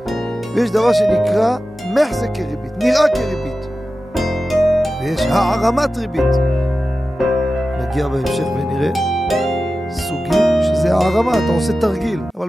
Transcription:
0.05 1.04 A#1 soft
0.05 0.95 A#1 medium
0.05 1.05 A#2 medium
0.05 0.83 G#3 medium
0.05 0.83 C#4 medium
0.05 0.83 F4 medium
0.05 0.83 A#4 medium
0.05 0.42 A#4 medium
0.43 0.76 C#5 medium
0.77 1.45 D#5 medium
1.08 2.07 G#1 medium
1.08 1.97 G#1 medium
1.08 2.07 G#2 medium
1.08 1.85 G#3 medium
1.08 1.85 D#4 medium
1.08 1.85 G4 soft
1.08 1.85 C5 medium
1.45 1.74 C#5 medium
1.79 2.80 F5 medium
2.11 2.99 G#1 medium
2.11 3.09 G#1 soft
2.11 3.09 G#2 medium
2.11 2.87 G#3 medium
2.11 2.87 C4 medium
2.11 2.88 F4 medium
2.11 2.88 C5 medium
2.81 3.15 D#5 medium
3.12 4.10 G1 medium
3.12 4.01 G1 medium
3.12 4.10 G2 medium
3.12 3.88 G3 medium
3.12 3.89 C4 medium
3.12 3.89 E4 medium
3.12 3.89 C5 medium
3.12 3.86 E5 medium
4.14 5.12 F1 medium
4.14 5.03 F1 medium
4.14 5.12 F2 medium
4.14 4.90 A3 medium
4.14 4.90 D#4 medium
4.14 4.91 F4 medium
4.14 4.91 C5 medium
4.14 4.50 C5 medium
4.50 4.84 D#5 medium
4.85 5.18 G5 medium
5.16 6.04 A#1 medium
5.16 6.14 A#1 medium
5.16 6.14 A#2 medium
5.16 5.92 A#3 medium
5.16 5.92 C#4 medium
5.16 5.92 F4 medium
5.16 5.93 C5 medium
5.16 6.47 F5 loud
6.17 7.07 C2 loud
6.17 7.17 C2 medium
6.17 7.17 C3 medium
6.17 6.95 G3 medium
6.17 6.95 C4 medium
6.17 6.95 F4 medium
6.17 6.95 C5 medium
6.47 7.18 D#5 loud
7.19 8.20 C2 medium
7.19 8.10 C2 medium
7.19 8.20 C3 medium
7.19 7.97 G3 medium
7.19 7.98 C4 medium
7.19 7.98 E4 medium
7.19 7.98 C5 medium
7.56 7.72 E5 medium
7.73 7.89 F5 medium
7.90 8.22 G5 medium
8.24 10.26 F1 medium
8.24 10.26 F2 medium
8.24 9.14 F2 medium
8.24 12.30 F3 medium
8.24 9.02 G3 medium
8.24 9.01 G#3 medium
8.24 10.28 C4 medium
8.24 9.01 F4 medium
8.24 10.28 F4 medium
8.24 9.02 C5 medium
8.24 8.95 G#5 medium
8.95 9.30 G5 medium
9.28 9.87 F2 medium
9.28 10.05 G#3 medium
9.28 10.05 F4 medium
9.28 10.05 G4 medium
9.28 10.06 C5 medium
9.28 9.97 F5 loud
9.97 10.26 F2 medium
9.97 10.32 F5 medium
10.30 12.30 D#2 medium
10.30 11.19 D#2 medium
10.30 12.30 D#3 medium
10.30 11.06 A#3 medium
10.30 12.30 A#3 medium
10.30 11.07 D#4 medium
10.30 12.30 F4 medium
10.30 11.07 F4 medium
10.30 11.07 D#5 medium
10.30 10.96 D#5 medium
11.01 11.33 C5 medium
11.32 11.91 D#2 medium
11.32 12.09 A#3 medium
11.32 12.09 D#4 medium
11.32 12.10 F4 medium
11.32 12.06 A#4 medium
11.32 12.09 D#5 medium
12.01 12.30 D#2 medium

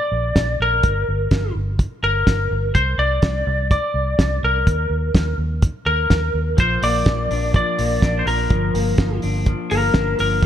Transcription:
0.00 0.57 D5 medium
0.12 0.31 A#1 medium
0.35 0.55 A#1 medium
0.35 kick medium
0.35 snare loud
0.35 closed hi-hat medium
0.60 0.79 A#1 medium
0.60 1.53 A#4 medium
0.83 1.03 G1 medium
0.83 kick medium
0.83 closed hi-hat medium
1.08 1.28 G1 medium
1.31 1.51 G1 medium
1.31 kick loud
1.31 snare loud
1.31 closed hi-hat medium
1.55 1.85 G1 medium
1.79 kick loud
1.79 closed hi-hat medium
2.03 2.23 G1 medium
2.03 2.74 A#4 medium
2.27 2.47 G1 medium
2.27 kick loud
2.27 snare medium
2.27 closed hi-hat medium
2.51 2.71 G1 medium
2.75 2.95 C2 medium
2.75 2.97 C5 medium
2.75 kick medium
2.75 closed hi-hat medium
2.98 3.18 C2 medium
2.98 3.67 D5 medium
3.22 3.43 C2 medium
3.22 kick loud
3.22 snare loud
3.22 closed hi-hat medium
3.47 3.77 C2 medium
3.71 4.39 D5 medium
3.71 kick loud
3.71 closed hi-hat medium
3.94 4.14 C2 medium
4.18 4.38 C2 medium
4.18 kick loud
4.18 snare loud
4.18 closed hi-hat medium
4.43 4.63 C2 medium
4.43 5.36 A#4 medium
4.67 4.87 D#2 loud
4.67 kick loud
4.67 closed hi-hat medium
4.90 5.10 D#2 medium
5.14 5.34 D#2 medium
5.14 kick loud
5.14 snare loud
5.14 closed hi-hat medium
5.38 5.68 D#2 medium
5.62 kick loud
5.62 closed hi-hat medium
5.86 6.06 D#2 medium
5.86 6.59 A#4 medium
6.10 6.30 D#2 medium
6.10 kick loud
6.10 snare medium
6.10 closed hi-hat medium
6.34 6.54 D#2 medium
6.57 6.78 A#1 loud
6.57 7.05 F3 medium
6.57 6.84 C5 medium
6.57 kick medium
6.57 closed hi-hat medium
6.82 7.02 A#1 medium
6.82 7.78 A#3 soft
6.82 7.51 D5 loud
6.82 open hi-hat medium
7.05 7.26 A#1 medium
7.05 7.54 F3 soft
7.05 kick loud
7.05 snare loud
7.05 closed hi-hat medium
7.31 7.60 A#1 medium
7.31 8.01 D4 medium
7.31 open hi-hat medium
7.54 8.26 F3 medium
7.54 8.22 D5 medium
7.54 kick loud
7.54 closed hi-hat medium
7.78 7.99 A#1 medium
7.78 8.55 A#3 medium
7.78 open hi-hat medium
8.02 8.22 A#1 loud
8.02 9.23 D4 medium
8.02 kick medium
8.02 snare medium
8.02 closed hi-hat medium
8.19 8.26 C5 soft
8.26 8.46 A#1 medium
8.26 8.50 F3 soft
8.26 9.19 A#4 medium
8.26 open hi-hat medium
8.50 8.70 G1 medium
8.50 8.98 F3 medium
8.50 kick loud
8.50 closed hi-hat medium
8.74 8.94 G1 medium
8.74 9.69 A#3 medium
8.74 open hi-hat medium
8.98 9.46 F3 soft
8.98 kick loud
8.98 snare loud
8.98 closed hi-hat medium
9.22 9.53 G1 medium
9.22 9.94 D4 medium
9.22 open hi-hat medium
9.46 10.17 F3 medium
9.46 kick loud
9.46 closed hi-hat medium
9.70 9.91 G1 medium
9.70 10.46 A#3 medium
9.70 10.19 A#4 medium
9.70 open hi-hat medium
9.94 10.14 G1 medium
9.94 10.46 D4 medium
9.94 kick loud
9.94 snare loud
9.94 closed hi-hat medium
10.18 10.39 G1 medium
10.18 10.42 F3 medium
10.18 10.44 A#4 medium
10.18 open hi-hat medium
10.42 10.46 C2 loud
10.42 10.46 G3 medium
10.42 kick loud
10.42 closed hi-hat medium

